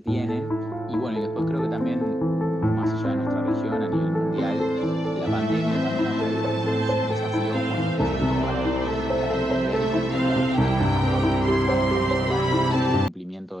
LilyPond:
<<
  \new Staff \with { instrumentName = "Violin section" } { \time 3/4 \key a \minor \tempo 4 = 69 r2. | r2 c''8 d''8 | e''4 a''4 g''8 f''8 | e''8 d''8 e''4 e''8 f''8 |
g''4 c'''4 b''8 a''8 | }
  \new Staff \with { instrumentName = "Grand piano" } { \time 3/4 \key a \minor a,16 a'16 e'16 f'16 e'16 a'16 e16 a'16 c'16 a'16 e16 a'16 | a,16 e'16 c'16 d'16 e'16 a'16 e16 a'16 c'16 a'16 e16 a'16 | a,16 e16 c'16 e'16 a'16 c''16 a'16 c''16 a'16 e'16 c'16 e16 | c,16 c16 c'16 e'16 a'16 c''16 a'16 c''16 a'16 e'16 c'16 c16 |
c,16 g,16 c'16 e'16 g'16 c''16 g'16 c''16 g'16 e'16 c'16 g,16 | }
  \new Staff \with { instrumentName = "Viola section" } { \time 3/4 \key a \minor r2. | r2. | <a a'>8 <c' c''>8 <a a'>8 <c' c''>8 <a a'>8 <c' c''>8 | <a a'>8 <c' c''>8 <a a'>8 <c' c''>8 <a a'>8 <c' c''>8 |
<g e'>8 <c' g'>8 <g e'>8 <c' g'>8 <g e'>8 <c' g'>8 | }
  \new Staff \with { instrumentName = "Cello section" } { \clef bass \time 3/4 \key a \minor r2. | r2. | a,2. | c2.~ |
c2. | }
>>